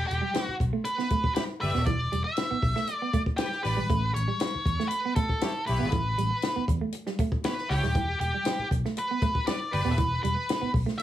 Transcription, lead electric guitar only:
0.07 0.43 G4 medium
0.43 0.55 F#4 medium
0.85 1.33 B4 loud
1.35 1.42 B4 medium
1.61 1.85 E5 loud
1.86 2.24 D5 loud
2.24 2.92 E5 loud
2.92 3.22 D5 loud
3.37 3.61 G4 medium
3.63 4.11 B4 loud
4.14 4.87 C#5 medium
4.88 5.15 B4 loud
5.16 5.66 A4 loud
5.66 6.64 B4 medium
7.45 7.71 B4 medium
7.69 8.19 G4 medium
8.20 8.67 G4 medium
8.99 9.45 B4 medium
9.47 9.73 D5 loud
9.73 10.22 B4 loud
10.23 10.70 B4 medium
10.98 11.02 E5 loud

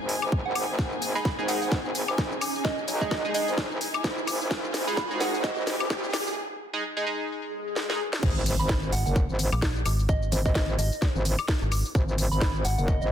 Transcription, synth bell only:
0.45 0.92 F#5 medium
1.15 1.22 B5 medium
1.25 1.34 B5 medium
1.48 1.57 F#5 medium
1.62 1.68 F#5 medium
2.65 2.99 D#5 loud
3.01 3.08 D#5 medium
3.11 3.20 D#5 medium
3.34 3.71 D#5 medium
4.87 4.94 B5 medium
4.97 5.06 B5 medium
5.20 5.29 F#5 medium
5.34 5.40 F#5 medium
5.44 5.52 D#5 medium
5.57 5.63 D#5 medium
8.59 8.66 B5 medium
8.69 8.78 B5 medium
8.92 9.01 F#5 medium
9.06 9.12 F#5 medium
10.09 10.43 D#5 loud
10.45 10.52 D#5 medium
10.55 10.64 D#5 medium
10.79 11.15 D#5 medium
12.31 12.38 B5 medium
12.41 12.50 B5 medium
12.65 12.73 F#5 medium
12.78 12.84 F#5 medium
12.88 12.97 D#5 medium
13.01 13.08 D#5 medium

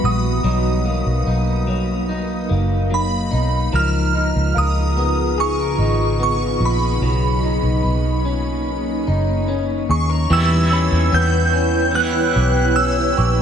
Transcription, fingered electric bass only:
0.03 0.43 A#1 loud
0.44 1.03 B1 medium
1.06 1.26 B1 medium
1.26 2.46 B1 medium
2.50 3.28 F#1 medium
3.33 3.71 B1 medium
3.73 4.32 C#2 medium
4.36 4.55 C#2 medium
4.56 5.75 C#2 loud
5.78 6.57 G#1 medium
6.60 7.00 A#1 medium
7.01 7.60 B1 loud
7.63 7.83 B1 medium
7.84 9.03 B1 medium
9.08 9.86 F#1 medium
9.89 10.28 D#2 loud
10.30 10.89 E2 loud
10.92 11.12 E2 medium
11.13 12.32 E2 loud
12.36 13.14 B1 medium
13.18 13.41 A#1 medium

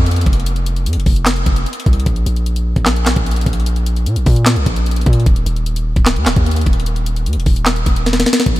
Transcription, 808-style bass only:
0.00 0.25 F2 loud
0.26 0.88 F1 loud
0.86 0.98 F2 loud
0.96 1.06 F1 loud
1.06 1.45 F1 loud
1.46 1.66 F1 loud
1.86 2.06 C2 loud
2.06 2.26 A#1 loud
2.26 2.74 A#1 loud
2.76 3.15 A#1 loud
3.16 3.45 A#1 loud
3.46 4.08 A#1 loud
4.06 4.18 A#2 loud
4.16 4.26 A#1 loud
4.26 4.58 A#2 loud
4.56 4.66 C2 loud
4.66 5.05 A#1 loud
5.06 5.26 A#2 loud
5.26 5.46 D#1 loud
5.46 5.94 D#1 loud
5.96 6.18 C#1 loud
6.16 6.28 D#2 loud
6.26 6.36 C#1 loud
6.36 6.65 D#2 loud
6.66 7.28 D#1 loud
7.26 7.38 D#2 loud
7.36 7.46 D#1 loud
7.46 7.85 D#1 loud
7.86 8.25 D#1 loud
8.46 8.60 A#1 loud

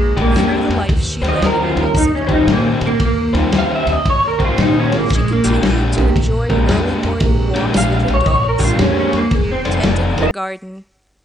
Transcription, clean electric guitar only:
0.00 0.20 G#3 medium
0.21 0.48 A#3 medium
1.29 1.43 D#5 medium
1.46 1.61 A#4 medium
1.63 1.78 F4 medium
1.81 1.96 A#4 medium
1.97 2.13 D#4 medium
2.15 2.31 C#4 medium
2.33 2.48 D#4 medium
2.51 2.66 A#3 medium
2.86 3.01 A#3 loud
3.05 3.36 A#3 loud
3.58 3.73 F5 loud
3.75 3.92 E5 medium
3.92 4.07 D#5 medium
4.10 4.25 C#5 medium
4.27 4.42 A#4 medium
4.45 4.60 F4 medium
4.62 4.77 D#4 medium
4.80 4.95 C#4 medium
4.97 5.12 A#3 medium
5.15 5.30 G#3 loud
5.32 5.58 A#3 medium
7.77 7.93 F5 loud
7.96 8.11 F5 medium
8.14 8.28 C#5 medium
8.31 8.46 C#5 medium
8.48 8.63 A#4 medium
8.64 8.80 F4 medium
8.82 8.97 C#4 medium
8.99 9.15 C#4 medium
9.16 9.34 A#3 medium
9.34 9.50 G#3 medium
9.51 9.78 C4 medium
10.22 10.31 C5 medium
10.22 10.31 F5 medium

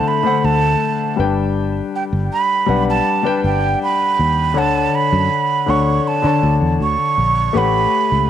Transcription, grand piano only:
0.00 0.23 D3 medium
0.00 0.24 A3 medium
0.00 0.25 C5 medium
0.00 0.27 F#5 medium
0.23 1.18 D3 medium
0.23 1.18 A3 medium
0.23 1.19 C5 medium
0.23 1.19 F#5 medium
1.16 2.56 G3 medium
1.16 2.56 D4 medium
1.16 2.57 B4 medium
1.16 2.57 G5 medium
2.66 3.19 G3 medium
2.66 3.20 D4 medium
2.66 3.20 B4 medium
2.66 3.21 F#5 medium
3.23 4.44 G3 medium
3.23 4.45 D4 medium
3.23 4.46 B4 medium
3.23 4.46 G5 medium
4.54 5.58 D3 medium
4.54 5.59 D4 medium
4.54 5.59 C#5 medium
4.54 5.60 F#5 medium
5.66 6.19 D3 medium
5.66 6.19 D4 medium
5.66 6.20 C#5 medium
5.66 6.20 F#5 medium
6.22 7.44 D3 medium
6.22 7.44 D4 medium
6.22 7.45 C#5 medium
6.22 7.45 A5 medium
7.53 8.29 A3 medium
7.53 8.29 G4 medium
7.53 8.29 B4 medium
7.53 8.29 C#5 medium
7.53 8.29 F#5 medium

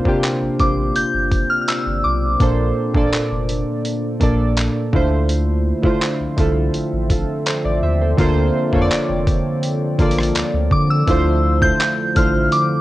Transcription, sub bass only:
0.42 0.49 A1 soft
0.60 0.92 A1 medium
0.96 1.03 G1 soft
1.14 1.46 G1 medium
1.86 2.02 G1 medium
2.05 2.36 B1 medium
2.41 2.72 A#1 loud
2.95 3.11 A1 medium
3.13 3.20 F1 soft
3.31 3.63 F1 medium
4.21 4.69 A#1 medium
4.93 5.73 D2 loud
6.20 6.27 C2 soft
6.38 6.70 C2 medium
6.75 6.82 A1 soft
6.93 7.24 A1 medium
7.65 7.81 A1 medium
7.83 8.14 D#2 medium
8.19 8.50 D2 loud
8.73 8.89 F2 medium
8.91 8.98 F1 soft
9.09 9.41 F1 medium
9.99 10.31 A1 medium
10.36 10.43 D2 medium
10.54 10.69 D2 medium
10.71 11.03 D3 loud
11.08 11.71 D2 loud
12.16 12.48 A1 medium

